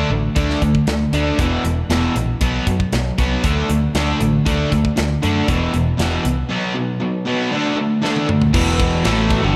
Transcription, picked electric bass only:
0.10 0.28 A1 medium
0.36 0.54 D2 medium
0.62 0.79 D2 medium
0.87 1.05 D2 medium
1.13 1.30 D2 medium
1.39 1.56 E1 medium
1.64 1.82 E1 medium
1.89 2.07 E1 medium
2.16 2.33 A#1 medium
2.41 2.59 B1 medium
2.67 2.84 F#2 medium
2.92 3.10 B1 medium
3.19 3.36 C2 medium
3.44 3.61 D2 medium
3.69 3.87 D2 medium
3.95 4.12 D2 medium
4.21 4.38 A1 medium
4.46 4.64 D2 medium
4.72 4.89 D2 medium
4.98 5.15 D2 medium
5.24 5.41 F#2 medium
5.48 5.66 E1 medium
5.74 5.91 E1 medium
5.99 6.17 E1 medium
6.25 6.42 C2 medium
8.54 9.01 E1 medium
9.05 9.41 A1 loud
9.43 9.55 G1 loud

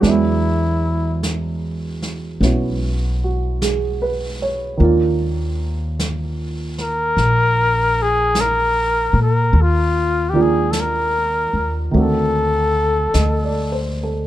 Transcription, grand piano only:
0.00 4.76 F#3 soft
0.00 4.77 G#3 soft
0.00 2.40 B3 soft
0.05 4.80 D4 soft
0.05 2.42 E4 soft
2.41 4.79 B3 soft
2.41 4.80 C#4 soft
2.41 4.80 E4 soft
2.41 3.23 F#4 soft
3.24 3.85 F#4 soft
3.62 4.36 G#4 soft
4.02 4.63 B4 soft
4.42 5.03 C#5 soft
4.77 9.53 D#3 soft
4.77 9.54 F3 soft
4.77 9.54 A#3 soft
4.82 9.55 D4 soft
4.82 9.56 F4 soft
10.33 11.90 D#3 soft
10.33 11.93 F3 soft
10.33 11.93 A#3 soft
10.33 11.93 D4 soft
10.33 11.93 F4 medium
11.91 14.27 D#3 soft
11.91 14.27 A3 soft
11.91 14.27 C4 soft
11.91 14.27 D4 soft
11.96 14.27 F#4 soft
13.14 13.69 D#5 soft
13.44 13.95 D5 soft
13.72 14.10 C5 soft
14.03 14.27 A4 soft

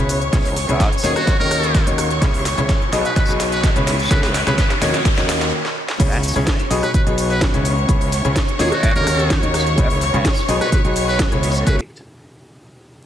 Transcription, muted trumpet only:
1.04 1.14 G#4 medium
1.16 1.37 F#4 medium
1.40 1.87 A#4 medium
3.05 3.12 B4 medium
3.16 3.24 B4 medium
3.52 3.64 B4 medium
4.11 4.19 B4 medium
4.23 4.30 B4 medium
4.47 4.54 B4 medium
4.58 4.66 B4 medium
6.83 6.90 B4 medium
6.94 7.02 B4 medium
7.30 7.42 B4 medium
8.60 8.70 G#4 medium
8.72 8.93 F#4 medium
8.96 9.43 A#4 medium
10.61 10.68 B4 medium
10.72 10.80 B4 medium
11.08 11.20 B4 medium
11.67 11.75 B4 medium

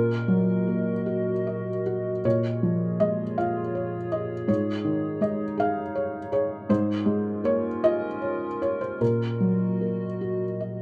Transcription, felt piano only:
0.00 2.20 A#2 medium
0.00 1.83 A#4 medium
0.28 0.91 F#3 soft
0.68 1.30 A#3 soft
1.06 1.70 F#4 soft
1.47 2.10 D#5 soft
1.86 2.25 F#4 soft
2.25 4.45 A#2 soft
2.25 2.96 C#5 medium
2.63 3.23 F3 soft
3.00 3.60 G#3 soft
3.00 3.35 D#5 medium
3.38 3.97 F4 soft
3.38 4.08 F5 medium
3.75 4.34 C#5 soft
4.12 4.49 F4 soft
4.12 4.46 D#5 medium
4.48 6.64 G#2 medium
4.48 5.18 C#5 medium
4.85 5.44 D#3 soft
5.21 5.80 G#3 soft
5.21 5.56 D#5 medium
5.58 6.17 G#4 soft
5.58 6.29 F5 medium
5.95 6.31 C#5 soft
6.32 6.69 G#4 soft
6.32 6.67 C#5 medium
6.69 8.97 G#2 medium
6.69 7.41 C5 medium
7.06 7.67 G#3 medium
7.44 8.06 A#3 soft
7.44 7.81 C#5 medium
7.84 8.46 F4 soft
7.84 8.58 D#5 medium
8.22 8.60 C#5 soft
8.62 9.01 F4 soft
8.62 8.80 C#5 medium
8.81 9.00 C5 medium
9.01 10.82 A#2 soft
9.01 10.82 A#4 medium
9.40 10.04 F#3 soft
9.81 10.44 A#3 soft
10.21 10.82 F#4 soft
10.61 10.82 D#5 soft

